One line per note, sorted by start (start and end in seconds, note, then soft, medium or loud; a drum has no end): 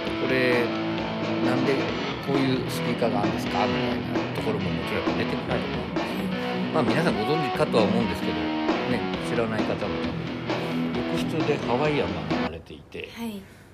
0.06 1.64 A2 loud
0.06 1.65 E3 loud
0.06 1.64 A3 loud
0.06 kick loud
0.06 ride loud
0.29 kick medium
0.29 ride medium
0.52 snare loud
0.52 ride medium
0.75 ride medium
0.98 kick loud
0.98 snare medium
1.22 snare medium
1.43 snare loud
1.55 snare medium
1.65 1.88 A2 medium
1.65 1.87 E3 medium
1.65 1.86 A3 medium
1.65 snare loud
1.77 snare loud
1.88 1.98 E2 medium
1.88 1.99 B2 loud
1.88 kick loud
1.88 crash loud
1.88 crash medium
1.99 2.09 F#2 medium
1.99 2.10 C#3 loud
2.11 2.22 E2 medium
2.11 2.22 B2 medium
2.11 kick medium
2.23 muted distorted electric guitar stroke medium
2.34 snare loud
2.34 crash medium
2.44 2.63 E2 medium
2.44 2.63 B2 medium
2.56 kick medium
2.66 2.87 E2 medium
2.66 2.87 B2 loud
2.66 2.89 E3 loud
2.78 crash medium
2.88 2.98 E2 medium
2.88 2.99 B2 medium
3.00 3.10 E2 medium
3.00 3.11 B2 medium
3.11 3.20 E2 medium
3.11 3.21 B2 medium
3.21 3.33 E2 medium
3.21 3.33 B2 medium
3.21 snare loud
3.21 crash medium
3.34 3.46 E2 medium
3.34 3.44 B2 medium
3.45 3.90 B2 medium
3.45 3.90 F#3 medium
3.45 3.91 B3 medium
3.45 kick loud
3.45 crash loud
3.69 crash medium
3.91 4.01 E2 medium
3.91 4.01 B2 medium
3.91 kick medium
4.02 4.13 E2 medium
4.02 4.13 B2 medium
4.14 4.32 E2 medium
4.14 4.32 B2 medium
4.14 snare loud
4.14 crash medium
4.37 4.48 C#3 medium
4.37 4.48 G#3 loud
4.37 kick medium
4.48 4.59 E2 medium
4.48 4.59 B2 medium
4.60 4.70 E2 medium
4.60 4.70 B2 medium
4.60 crash medium
4.71 4.83 E2 medium
4.71 4.81 B2 medium
4.82 5.04 A2 loud
4.82 5.04 E3 loud
4.82 5.05 A3 loud
5.06 5.15 E2 medium
5.06 5.15 B2 medium
5.06 snare loud
5.06 crash medium
5.16 5.38 E2 medium
5.16 5.38 B2 loud
5.16 5.38 E3 loud
5.29 kick medium
5.40 5.51 E2 medium
5.40 5.49 B2 medium
5.50 5.61 B2 medium
5.50 5.62 F#3 loud
5.50 kick loud
5.50 crash medium
5.63 5.73 C#3 loud
5.63 5.74 G#3 loud
5.74 5.86 B2 medium
5.74 5.86 F#3 medium
5.74 kick medium
5.88 muted distorted electric guitar stroke medium
5.96 snare loud
5.96 crash medium
6.09 6.26 B2 medium
6.09 6.26 F#3 medium
6.19 kick medium
6.31 6.52 B2 medium
6.31 6.52 F#3 loud
6.31 6.53 B3 loud
6.43 crash medium
6.53 6.63 B2 medium
6.53 6.63 F#3 medium
6.64 6.73 B2 medium
6.64 6.74 F#3 medium
6.74 6.84 B2 medium
6.74 6.84 F#3 medium
6.86 6.96 B2 medium
6.86 6.96 F#3 medium
6.86 snare loud
6.86 crash medium
6.97 7.08 B2 medium
6.97 7.08 F#3 medium
7.08 7.53 F#3 medium
7.08 7.53 C#4 medium
7.08 7.54 F#4 medium
7.08 kick loud
7.34 crash medium
7.53 7.65 B2 medium
7.53 7.65 F#3 medium
7.53 kick medium
7.66 7.77 B2 medium
7.66 7.78 F#3 medium
7.78 7.96 B2 medium
7.78 7.96 F#3 medium
7.78 snare loud
7.78 crash medium
8.00 8.11 G#3 medium
8.00 8.11 D#4 loud
8.00 kick medium
8.12 8.21 B2 medium
8.12 8.22 F#3 medium
8.22 8.67 D#3 loud
8.22 8.67 A#3 loud
8.22 8.67 D#4 loud
8.22 crash medium
8.68 8.90 B2 medium
8.68 8.89 F#3 loud
8.68 8.90 B3 loud
8.68 snare loud
8.68 crash medium
8.90 9.12 F#3 medium
8.90 9.13 C#4 loud
8.90 9.13 F#4 medium
8.90 kick medium
9.13 9.34 E2 loud
9.13 9.34 B2 medium
9.13 9.35 E3 loud
9.13 kick loud
9.13 ride medium
9.35 9.56 E2 medium
9.35 9.56 B2 medium
9.35 kick medium
9.35 ride medium
9.58 9.79 E2 medium
9.58 9.79 B2 medium
9.58 snare loud
9.58 ride medium
9.81 10.02 E2 medium
9.81 10.03 B2 medium
9.81 10.03 E3 loud
9.81 kick medium
9.81 ride medium
10.03 10.24 E2 medium
10.03 10.24 B2 medium
10.03 kick loud
10.03 ride loud
10.26 10.46 E2 medium
10.26 10.46 B2 medium
10.26 ride medium
10.47 10.69 E2 medium
10.47 10.70 B2 loud
10.47 10.70 E3 loud
10.47 snare loud
10.47 ride medium
10.70 10.91 E2 medium
10.70 10.92 B2 medium
10.70 ride medium
10.93 11.15 E2 medium
10.93 11.15 B2 medium
10.93 11.16 E3 loud
10.93 kick loud
10.93 ride medium
11.17 11.38 E2 medium
11.17 11.38 B2 medium
11.17 kick medium
11.17 ride medium
11.40 11.60 E2 medium
11.40 11.60 B2 medium
11.40 snare loud
11.40 ride loud
11.62 11.83 E2 medium
11.62 11.84 B2 loud
11.62 11.84 E3 loud
11.62 kick medium
11.62 ride medium
11.85 12.06 G#2 medium
11.85 12.06 D#3 loud
11.85 12.07 G#3 loud
11.85 kick loud
11.85 ride loud
12.08 12.28 G#2 medium
12.08 12.28 D#3 medium
12.08 snare soft
12.08 ride medium
12.30 12.47 B2 loud
12.30 12.47 F#3 medium
12.30 12.47 B3 loud
12.30 snare loud
12.30 ride loud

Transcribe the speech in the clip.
これなんでこういうスピーカーがあるんですか?」みたいなところももちろんやっぱ出てくると思うんですよ、はい。まあ皆さんご存知かとは思うんですけど、ね、知らない方のために浴室でハワイアンが流れていてはい。